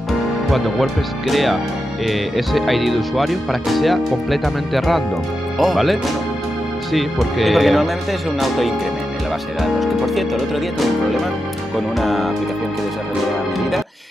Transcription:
0.07 fingered electric bass A#1, grand piano A#2 G#3 A#3 D4 F4 A#4, tonewheel organ D3 G#3 A#4, kick, ride
0.11 tonewheel organ C4 D4 F4
0.48 tonewheel organ C5, ride
0.89 tonewheel organ D5, ride
1.27 fingered electric bass D#2, grand piano C#3 G3 A#3 C#4 D#4 A#4, tonewheel organ F3 G3 A#4 G5, snare, clap, ride
1.31 tonewheel organ C#4 C#5
1.66 fingered electric bass C#2, tonewheel organ F5, ride
2.07 fingered electric bass D2, ride
2.11 tonewheel organ D#5
2.43 fingered electric bass D#2, grand piano C4, tonewheel organ B4, kick
2.47 grand piano D#3 D#4 G#4, tonewheel organ D#3 G#3 C4 D#4 G#4 C5, ride
2.86 ride
3.27 snare, ride
3.64 fingered electric bass D#2, grand piano D#3 A#3 D#4 G4, tonewheel organ D#3 G3 A#3, snare, clap, ride
4.04 fingered electric bass D#2, ride
4.44 fingered electric bass E2, kick, ride
4.82 fingered electric bass F2, tonewheel organ C3 G#3, grand piano C4 F4 G#4, kick, ride
5.23 tonewheel organ F4 G#4 C#5, ride
5.63 ride
6.01 fingered electric bass D#2, grand piano C4 F4 G#4, tonewheel organ G#4 C5, snare, clap, ride
6.06 tonewheel organ F4
6.42 fingered electric bass D#2, ride
6.82 fingered electric bass E2, ride
7.19 fingered electric bass F2, grand piano C#4 F4 G4, kick, ride
7.25 tonewheel organ F3 G#3 C#4 G#4 C#5 F5, grand piano G#4
7.60 ride
8.01 snare, ride
8.39 fingered electric bass D#2, grand piano C#4 F4 G4, snare, clap, ride
8.48 grand piano G#4
8.79 fingered electric bass C#2, ride
9.18 fingered electric bass D2, tonewheel organ C#4 G#4, kick, ride
9.57 fingered electric bass D#2, grand piano D#3 G#3 A#3 C#4 D#4 A4, tonewheel organ F3, kick, ride
9.61 tonewheel organ G#3 C#4
9.66 grand piano A#4
9.98 tonewheel organ C#5, ride
10.39 tonewheel organ C5, ride
10.77 fingered electric bass D#2, grand piano D#3 F#3 A#3 C#4 D#4 A#4, tonewheel organ F3 G3 C#4 G4 C5, snare, clap, ride
10.84 grand piano G3
11.17 fingered electric bass F#1, ride
11.49 tonewheel organ A4
11.57 fingered electric bass G1, tonewheel organ A#4, ride
11.95 fingered electric bass G#1, grand piano G#2 C4 D#4 G#4, tonewheel organ D#3 G#3 C4 D#4 G#4, kick, ride
12.36 ride
12.77 snare, ride
13.13 fingered electric bass G1, tonewheel organ G#3 D#4 C5, grand piano C4 D#4 F#4, clap
13.17 snare
13.22 grand piano G4
13.55 fingered electric bass D#1, high tom
13.76 mid tom

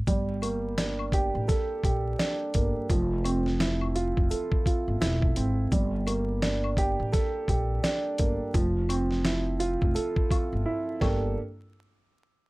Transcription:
0.07 upright bass G1, grand piano G3, kick, closed hi-hat, shaker
0.42 grand piano A#3, closed hi-hat, high woodblock, shaker
0.78 grand piano D4, snare, closed hi-hat, shaker
0.99 high woodblock
1.12 grand piano G4, kick, closed hi-hat, shaker
1.35 upright bass A1
1.48 grand piano A4, kick, snare, closed hi-hat, shaker
1.84 upright bass A#1, grand piano G4, kick, closed hi-hat, shaker
2.19 grand piano D4, snare, closed hi-hat, shaker
2.54 upright bass G1, grand piano A#3, kick, closed hi-hat, shaker
2.89 upright bass F1, grand piano F3, kick, closed hi-hat, shaker
3.24 grand piano C4, closed hi-hat, high woodblock, shaker
3.46 snare
3.60 grand piano E4, snare, closed hi-hat, shaker
3.81 high woodblock
3.95 grand piano F4, closed hi-hat, shaker
4.17 upright bass F1, kick
4.30 grand piano A4, closed hi-hat, shaker
4.52 kick
4.66 grand piano F4, kick, closed hi-hat, shaker
4.88 upright bass G1
5.01 upright bass E1, grand piano E4, snare, closed hi-hat, shaker
5.22 kick
5.36 upright bass G#1, grand piano C4, closed hi-hat, shaker
5.71 upright bass G1, grand piano G3, kick, closed hi-hat, shaker
6.07 grand piano A#3, closed hi-hat, high woodblock, shaker
6.42 grand piano D4, snare, closed hi-hat, shaker
6.64 high woodblock
6.77 grand piano G4, kick, closed hi-hat, shaker
7.00 upright bass A1
7.12 grand piano A4, kick, snare, closed hi-hat, shaker
7.48 upright bass A#1, grand piano G4, kick, closed hi-hat, shaker
7.84 grand piano D4, snare, closed hi-hat, shaker
8.18 upright bass G1, grand piano A#3, kick, closed hi-hat, shaker
8.54 upright bass F1, grand piano F3, kick, closed hi-hat, shaker
8.89 grand piano C4, closed hi-hat, high woodblock, shaker
9.11 snare
9.25 grand piano E4, snare, closed hi-hat, shaker
9.60 grand piano F4, closed hi-hat, shaker
9.82 upright bass F1, kick
9.95 grand piano A4, closed hi-hat, shaker
10.16 kick
10.31 grand piano F4, kick, closed hi-hat, high woodblock, shaker
10.53 upright bass G1
10.66 grand piano E4
11.01 upright bass G1, grand piano A#3 D4 G4 A4, kick, snare, high woodblock

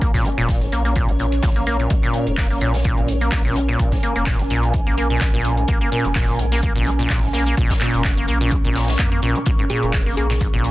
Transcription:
Already playing: ambient pad C#4 A#4 C#5
0.01 sub bass A#1, acid bass A#3, kick, closed hi-hat
0.14 acid bass A#2, kick, snare, closed hi-hat
0.25 acid bass A#3, closed hi-hat
0.38 sub bass F1, acid bass A#2, closed hi-hat
0.49 kick, snare, closed hi-hat
0.61 acid bass G#2, closed hi-hat
0.72 sub bass A#1, acid bass A#3, closed hi-hat
0.85 acid bass A#3, closed hi-hat
0.96 acid bass A#2, kick, closed hi-hat
1.09 sub bass A#1, acid bass A#3, closed hi-hat
1.19 acid bass A#2, closed hi-hat
1.32 closed hi-hat
1.43 sub bass A#1, acid bass A#2, kick, snare, closed hi-hat
1.56 acid bass A#3, closed hi-hat
1.66 sub bass A#1, acid bass A#3, closed hi-hat
1.79 acid bass A#2, closed hi-hat
1.90 sub bass A#1, acid bass A#3, kick, closed hi-hat
2.03 acid bass A#2, closed hi-hat
2.13 closed hi-hat, open hi-hat
2.27 sub bass F1, acid bass G#2, closed hi-hat
2.37 acid bass A#3, kick, snare, clap, closed hi-hat, open hi-hat
2.50 acid bass A#3, closed hi-hat
2.61 sub bass A#1, acid bass A#2, closed hi-hat, open hi-hat
2.74 acid bass A#3, snare, closed hi-hat
2.84 acid bass A#2, kick, closed hi-hat
2.92 ambient pad G#5
2.98 sub bass A#1, closed hi-hat
3.08 acid bass G#2, closed hi-hat, open hi-hat
3.21 acid bass A#3, closed hi-hat
3.32 sub bass A#1, acid bass A#3, kick, snare, clap, closed hi-hat
3.45 acid bass A#2, snare, closed hi-hat
3.56 sub bass A#1, acid bass A#3, closed hi-hat, open hi-hat
3.68 acid bass A#2, closed hi-hat
3.79 sub bass A#1, kick, closed hi-hat
3.91 acid bass G#2, kick, snare, closed hi-hat
4.03 acid bass A#3, closed hi-hat, open hi-hat
4.16 sub bass F1, acid bass A#3, closed hi-hat
4.26 acid bass A#2, kick, snare, clap, closed hi-hat
4.39 acid bass A#3, closed hi-hat
4.50 sub bass A#1, acid bass A#2, closed hi-hat, open hi-hat
4.63 closed hi-hat
4.74 acid bass G#2, kick, closed hi-hat
4.87 sub bass A#1, acid bass A#3, closed hi-hat
4.98 acid bass A#3, closed hi-hat, open hi-hat
5.10 acid bass A#2, closed hi-hat
5.21 sub bass A#1, acid bass A#3, kick, snare, clap, closed hi-hat
5.34 acid bass A#2, closed hi-hat
5.44 sub bass A#1, closed hi-hat, open hi-hat
5.57 acid bass G#2, closed hi-hat
5.68 sub bass A#1, acid bass A#3, kick, closed hi-hat
5.81 acid bass A#3, closed hi-hat
5.92 acid bass A#2, closed hi-hat, open hi-hat
6.05 sub bass F1, acid bass A#3, closed hi-hat
6.15 acid bass A#2, kick, snare, clap, closed hi-hat, open hi-hat
6.28 closed hi-hat
6.39 sub bass A#1, acid bass G#2, closed hi-hat, open hi-hat
6.52 acid bass A#3, snare, closed hi-hat
6.63 acid bass A#3, kick, closed hi-hat
6.70 ambient pad C#6
6.76 sub bass A#1, acid bass A#2, closed hi-hat
6.86 acid bass A#3, closed hi-hat, open hi-hat
6.99 acid bass A#2, closed hi-hat
7.10 sub bass A#1, kick, snare, clap, closed hi-hat
7.23 acid bass G#2, snare, closed hi-hat
7.33 sub bass A#1, acid bass A#3, snare, closed hi-hat, open hi-hat
7.46 acid bass A#3, closed hi-hat
7.57 sub bass A#1, acid bass A#2, kick, closed hi-hat
7.70 acid bass A#3, kick, snare, closed hi-hat
7.81 acid bass A#2, clap, closed hi-hat, open hi-hat
7.94 sub bass F1, closed hi-hat
8.04 acid bass G#2, kick, snare, clap, closed hi-hat
8.17 acid bass A#3, closed hi-hat
8.28 sub bass A#1, acid bass A#3, closed hi-hat, open hi-hat
8.40 acid bass A#2, closed hi-hat
8.51 acid bass A#3, kick, closed hi-hat
8.65 sub bass A#1, acid bass A#2, closed hi-hat
8.76 snare, open hi-hat
8.88 acid bass G#2, snare, closed hi-hat, open hi-hat
8.99 sub bass F2, acid bass A#3, kick, clap, closed hi-hat
9.12 acid bass A#3, closed hi-hat
9.22 sub bass A#1, acid bass A#2, closed hi-hat, open hi-hat
9.35 acid bass A#3, closed hi-hat
9.46 sub bass A#1, acid bass A#2, kick, closed hi-hat
9.59 acid bass G#2, closed hi-hat
9.70 acid bass A#2, synth pluck G#4, closed hi-hat, open hi-hat
9.83 sub bass F1, closed hi-hat
9.93 acid bass G#2, kick, snare, clap, closed hi-hat, open hi-hat
10.06 acid bass A#3, closed hi-hat
10.17 sub bass A#1, acid bass A#3, synth pluck G#4, closed hi-hat, open hi-hat
10.30 acid bass A#2, snare, closed hi-hat
10.41 acid bass G#2, kick, closed hi-hat
10.48 ambient pad G#5
10.54 sub bass A#1, acid bass A#2, closed hi-hat
10.64 closed hi-hat, open hi-hat

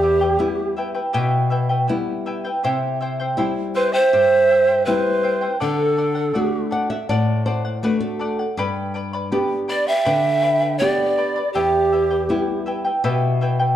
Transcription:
Already playing: nylon-string guitar E2, quena G4, pan flute G4
0.02 charango E4 B4 E5 G5
0.21 charango E4 B4 G5
0.39 nylon-string guitar G3 B3 E4, charango E4 B4 E5 G5
0.77 charango E4 B4 E5 G5
0.95 charango E4 B4 G5
1.13 nylon-string guitar B2, charango E4 G4 B4 E5 G5
1.50 charango E4 B4 E5 G5
1.69 charango E4 B4 G5
1.87 nylon-string guitar G3 B3 E4, charango E4 B4 E5 G5
2.26 charango E4 B4 E5 G5
2.45 charango E4 B4 G5
2.63 nylon-string guitar C3, charango E4 G4 C5 E5 G5
3.01 charango E4 C5 E5 G5
3.20 charango E4 C5 G5
3.37 nylon-string guitar G3 C4 E4, charango E4 C5 E5 G5
3.74 charango E4 C5 E5 G5, pan flute B4, quena C5
3.92 charango E4 C5 G5, pan flute C5, quena E5
4.13 nylon-string guitar G2, charango E4 G4 C5 E5 G5
4.49 charango E4 C5 E5 G5
4.68 charango E4 C5 G5
4.85 nylon-string guitar G3 C4 E4, charango E4 E5 G5, pan flute B4, quena C5
5.23 charango E4 C5 E5 G5
5.41 charango E4 C5 G5
5.60 nylon-string guitar D3, charango A4 D5 F#5, pan flute A4, quena A4
5.97 charango A4 D5 F#5
6.15 charango D5 F#5
6.33 nylon-string guitar A3 D4 F#4, charango A4 D5 F#5
6.71 charango A4 D5 F#5, nylon-string guitar F#5
6.90 charango D5 F#5, nylon-string guitar E5
7.09 nylon-string guitar A2 D5, charango A4 D5 F#5
7.46 charango A4 D5 F#5, nylon-string guitar C5
7.65 charango D5 F#5
7.83 nylon-string guitar A3 D4 F#4 B4, charango A4 D5 F#5
8.00 nylon-string guitar A4
8.19 charango A4 D5 F#5
8.39 charango D5 F#5
8.57 nylon-string guitar G2, charango G4 B4 D5 G5 B5
8.94 charango B4 D5 G5 B5
9.13 charango B4 D5 B5
9.32 nylon-string guitar B3 D4 G4, charango B4 D5 G5 B5
9.68 charango B4 D5 G5 B5, pan flute D5, quena D5
9.87 charango B4 D5 B5, pan flute E5, quena G5
10.05 nylon-string guitar D3, charango G4 B4 D5 G5 B5
10.42 charango B4 D5 G5 B5
10.61 charango B4 D5 B5
10.78 nylon-string guitar B3 D4 G4, charango B4 D5 G5 B5, pan flute D5, quena D5
11.18 charango B4 D5 G5 B5
11.36 charango B4 D5 B5
11.53 nylon-string guitar E2, charango E4 G4 B4 E5 G5, pan flute G4, quena G4
11.92 charango E4 B4 E5 G5
12.11 charango E4 B4 G5
12.29 nylon-string guitar G3 B3 E4, charango E4 B4 E5 G5
12.66 charango E4 B4 E5 G5
12.85 charango E4 B4 G5
13.04 nylon-string guitar B2, charango E4 G4 B4 E5 G5
13.41 charango E4 B4 E5 G5
13.59 charango E4 B4 G5

